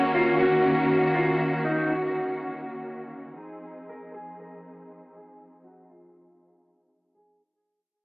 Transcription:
Already playing: string section D#3 A#3 C#4 F#4, clean electric guitar F#4
0.15 clean electric guitar F4
0.40 clean electric guitar F#4
1.15 clean electric guitar F4
1.65 clean electric guitar D#4
1.90 clean electric guitar F#4
3.39 string section F3 C4 D#4 G#4
3.89 clean electric guitar A#4
4.14 clean electric guitar G#4
4.40 clean electric guitar A#4
5.15 clean electric guitar G#4
5.64 clean electric guitar F#4
5.90 clean electric guitar F4
7.15 clean electric guitar G#4

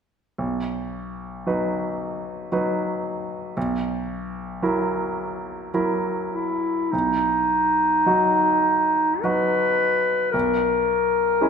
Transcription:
0.38 grand piano B1
1.47 grand piano F#3 D#4 B4
2.52 grand piano F#3 D#4 B4
3.57 grand piano B1
4.62 grand piano F#3 E4 A#4
5.74 grand piano F#3 E4 A#4
6.33 clarinet E4
6.91 grand piano B1, clarinet D#4
8.06 grand piano F#3 D#4 F#4
9.22 grand piano F#3 D#4 F#4, clarinet B4
10.31 grand piano B1, clarinet A#4
11.41 grand piano G#3 C#4 E4

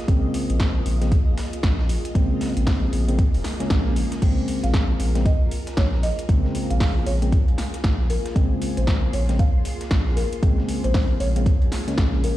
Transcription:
Already playing: string machine A#3 F4 G#4 D#5
0.08 analog synth bass A#1, synth stab C#3 G#3 A#3 C4, kick, closed hi-hat
0.34 closed hi-hat, open hi-hat
0.50 analog synth bass A#1, closed hi-hat
0.60 kick, snare, closed hi-hat
0.86 analog synth bass A#1, closed hi-hat, open hi-hat
1.01 synth stab C#3 G#3 A#3 C4, snare, closed hi-hat
1.12 kick, closed hi-hat
1.27 analog synth bass A#1
1.38 snare, closed hi-hat, open hi-hat
1.53 closed hi-hat
1.63 analog synth bass A#1, kick, snare, closed hi-hat
1.79 snare
1.89 closed hi-hat, open hi-hat
2.05 closed hi-hat
2.15 analog synth bass A#1, synth stab C#3 G#3 A#3 C4, kick, closed hi-hat
2.41 snare, closed hi-hat, open hi-hat
2.57 analog synth bass A#1, closed hi-hat
2.67 kick, snare, closed hi-hat, open hi-hat
2.93 analog synth bass A#1, closed hi-hat, open hi-hat
3.08 synth stab C#3 G#3 A#3 C4, closed hi-hat
3.19 kick, closed hi-hat, swell
3.34 analog synth bass F1, closed hi-hat, open hi-hat
3.44 snare, closed hi-hat, open hi-hat
3.60 synth stab C#3 G#3 A#3 C#4, snare, closed hi-hat
3.70 analog synth bass A#1, kick, snare, closed hi-hat
3.86 snare
3.96 closed hi-hat, open hi-hat
4.12 snare, closed hi-hat
4.22 analog synth bass A#1, synth stab C#3 G#3 A#3 C4, string machine A#4, kick, closed hi-hat, crash
4.48 closed hi-hat, open hi-hat
4.64 analog synth bass A#1, marimba F5, closed hi-hat
4.74 kick, snare, closed hi-hat
5.00 analog synth bass A#1, closed hi-hat, open hi-hat
5.15 synth stab C#3 G#3 A#3 C4, snare, closed hi-hat
5.25 marimba D#5, kick, closed hi-hat
5.41 analog synth bass A#1
5.51 closed hi-hat, open hi-hat
5.67 snare, closed hi-hat
5.77 analog synth bass A#1, marimba C#5, kick, snare, closed hi-hat
5.93 snare
6.03 marimba D#5, snare, closed hi-hat, open hi-hat
6.19 closed hi-hat
6.29 analog synth bass A#1, synth stab C#3 G#3 A#3 C4, kick, closed hi-hat
6.45 snare
6.55 closed hi-hat, open hi-hat
6.70 analog synth bass A#1, marimba F5, closed hi-hat
6.80 marimba F5, kick, snare, closed hi-hat, open hi-hat
7.06 analog synth bass A#1, marimba C#5, closed hi-hat, open hi-hat
7.22 synth stab C#3 G#3 A#3 C4, closed hi-hat
7.32 kick, closed hi-hat
7.48 analog synth bass A#1, closed hi-hat
7.58 snare, closed hi-hat, open hi-hat
7.74 snare, closed hi-hat
7.84 analog synth bass A#1, kick, snare, closed hi-hat
8.00 snare
8.10 marimba A#4, closed hi-hat, open hi-hat
8.26 snare, closed hi-hat
8.36 analog synth bass A#1, synth stab C#3 G#3 A#3 C4, string machine C6, kick, closed hi-hat
8.62 closed hi-hat, open hi-hat
8.77 analog synth bass A#1, marimba C5, closed hi-hat
8.87 kick, snare, closed hi-hat
9.13 analog synth bass A#1, marimba C#5, closed hi-hat, open hi-hat
9.29 synth stab C#3 G#3 A#3 C4, snare, closed hi-hat
9.39 marimba F5, kick, closed hi-hat
9.55 analog synth bass A#1
9.65 closed hi-hat, open hi-hat
9.81 snare, closed hi-hat
9.91 analog synth bass A#1, kick, snare, closed hi-hat
10.07 snare
10.16 marimba A#4, snare, closed hi-hat, open hi-hat
10.33 closed hi-hat
10.43 analog synth bass A#1, synth stab C#3 G#3 A#3 C4, kick, closed hi-hat
10.58 snare
10.68 closed hi-hat, open hi-hat
10.84 analog synth bass A#1, marimba C5, closed hi-hat
10.94 kick, snare, closed hi-hat, open hi-hat
11.20 analog synth bass A#1, marimba C#5, closed hi-hat, open hi-hat
11.36 synth stab C#3 G#3 A#3 C4, closed hi-hat
11.46 kick, closed hi-hat
11.62 analog synth bass A#1, closed hi-hat
11.72 snare, closed hi-hat, open hi-hat
11.88 synth stab C#3 G#3 A#3 C#4, snare, closed hi-hat
11.98 analog synth bass A#1, kick, snare, closed hi-hat
12.13 snare
12.24 marimba A#4, closed hi-hat, open hi-hat

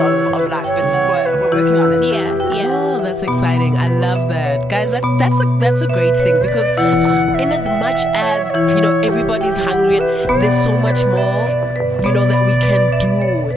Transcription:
Already playing: marimba E3 E4, native american-style wooden flute C#5
0.06 marimba E6
0.35 native american-style wooden flute B4, marimba E5
0.64 native american-style wooden flute C#5, marimba G5
0.94 marimba F#5
1.23 native american-style wooden flute B4, marimba E5
1.52 marimba E3 E4, native american-style wooden flute B4
1.81 marimba E6
2.11 native american-style wooden flute G4, marimba E5
2.40 native american-style wooden flute F#4, marimba G5
2.54 native american-style wooden flute G4
2.70 marimba F#5
2.99 marimba E5
3.28 marimba B2 B3
3.57 marimba B5
3.87 marimba B4
4.15 marimba E5
4.45 marimba C#5
4.74 marimba B4
5.03 marimba B2 B3
5.31 marimba B5
5.61 marimba B4, native american-style wooden flute B4
5.89 native american-style wooden flute B4, marimba E5
6.20 marimba C#5
6.47 marimba B4, native american-style wooden flute D5
6.77 marimba E3 E4, native american-style wooden flute F#5
7.07 marimba E6
7.34 native american-style wooden flute E5
7.63 native american-style wooden flute E5, marimba G5
7.95 marimba F#5
8.22 native american-style wooden flute C#5, marimba E5
8.45 native american-style wooden flute E5
8.51 marimba E3, native american-style wooden flute C#5
8.55 marimba E4
8.84 marimba E6
9.09 native american-style wooden flute G4, marimba E5
9.40 native american-style wooden flute G4, marimba G5
9.70 marimba F#5
9.99 native american-style wooden flute B4, marimba E5
10.28 marimba B2 B3, native american-style wooden flute D5
10.58 marimba B5
10.87 marimba B4, native american-style wooden flute C#5
10.92 native american-style wooden flute B4
11.16 native american-style wooden flute D5, marimba E5
11.47 marimba D5
11.76 marimba B4
12.04 marimba B2 B3, native american-style wooden flute D5
12.33 marimba B5
12.63 marimba B4
12.93 marimba E5
13.22 marimba C#5
13.51 marimba B4

